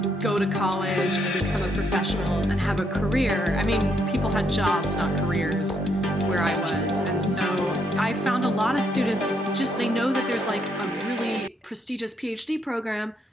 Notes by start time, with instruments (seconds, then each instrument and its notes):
Already playing: synth drone D3 G3 F4 F5
0.03 synth pluck G3, closed hi-hat
0.21 closed hi-hat
0.38 synth pluck G3, closed hi-hat
0.55 synth pluck G3, synth stab G3 D4 G4, closed hi-hat
0.64 closed hi-hat
0.72 closed hi-hat, reverse cymbal
0.89 synth pluck G3, closed hi-hat
0.98 synth stab G3 D4 G4, closed hi-hat
1.06 synth pluck G3, closed hi-hat
1.23 closed hi-hat
1.32 closed hi-hat
1.41 detuned saw bass G1, synth drone D3 G3 G4 D5, synth pluck G3, closed hi-hat
1.58 detuned saw bass G1, closed hi-hat
1.75 synth pluck G3, closed hi-hat
1.92 synth stab G3 D4 G4, synth pluck G3, closed hi-hat
2.09 detuned saw bass G1, closed hi-hat
2.26 synth pluck G3, closed hi-hat
2.43 synth pluck G3, closed hi-hat
2.61 detuned saw bass G1, closed hi-hat
2.78 synth pluck G3, closed hi-hat
2.95 detuned saw bass G1, synth pluck G3, closed hi-hat
3.12 closed hi-hat
3.29 synth pluck G3, synth stab G3 D4 G4, closed hi-hat
3.46 detuned saw bass G1, synth pluck G3, closed hi-hat
3.64 closed hi-hat
3.72 synth stab G3 D4 G4
3.81 synth pluck G3, closed hi-hat
3.98 synth pluck G3, closed hi-hat
4.15 detuned saw bass G1, synth drone F5, closed hi-hat
4.32 detuned saw bass G1, synth pluck G3, closed hi-hat
4.49 synth pluck G3, closed hi-hat
4.66 synth stab G3 D4 G4, closed hi-hat
4.83 detuned saw bass G1, synth pluck G3, closed hi-hat
5.01 synth pluck G3, closed hi-hat
5.18 closed hi-hat
5.35 detuned saw bass G1, synth pluck G3, closed hi-hat
5.52 synth pluck G3, closed hi-hat
5.69 detuned saw bass G1, closed hi-hat
5.86 synth pluck G3, closed hi-hat
6.03 detuned saw bass G1, synth pluck G3, synth stab G3 D4 G4, closed hi-hat
6.21 closed hi-hat
6.38 synth pluck G3, closed hi-hat
6.46 synth stab G3 D4 G4
6.55 synth pluck D4, closed hi-hat
6.72 detuned saw bass G1, synth pluck G3, closed hi-hat
6.89 detuned saw bass G1, synth pluck G3, synth drone D5, closed hi-hat, riser
7.06 detuned saw bass G1, closed hi-hat
7.23 synth pluck G3, closed hi-hat
7.41 synth stab G3 D4 G4, synth pluck G3, closed hi-hat
7.58 detuned saw bass G1, closed hi-hat
7.75 synth pluck G3, closed hi-hat
7.92 synth pluck G3, closed hi-hat
8.09 detuned saw bass G1, closed hi-hat
8.26 synth pluck G3, closed hi-hat
8.43 detuned saw bass G1, synth pluck G3, closed hi-hat
8.61 closed hi-hat
8.78 synth stab G3 D4 G4, synth pluck G3, closed hi-hat
8.95 detuned saw bass G1, synth pluck G3, closed hi-hat
9.12 closed hi-hat
9.21 synth stab G3 D4 G4
9.29 synth pluck G3, closed hi-hat
9.46 synth pluck G3, closed hi-hat
9.63 detuned saw bass G1, synth drone G5, closed hi-hat
9.81 detuned saw bass G1, synth pluck G3, closed hi-hat
9.98 synth pluck G3, closed hi-hat
10.15 synth stab G3 D4 G4, closed hi-hat
10.32 detuned saw bass G1, synth pluck G3, closed hi-hat
10.49 synth pluck G3, closed hi-hat
10.66 closed hi-hat
10.83 detuned saw bass G1, synth pluck G3, closed hi-hat
11.01 synth pluck G3, closed hi-hat
11.18 detuned saw bass G1, closed hi-hat
11.35 synth pluck G3, closed hi-hat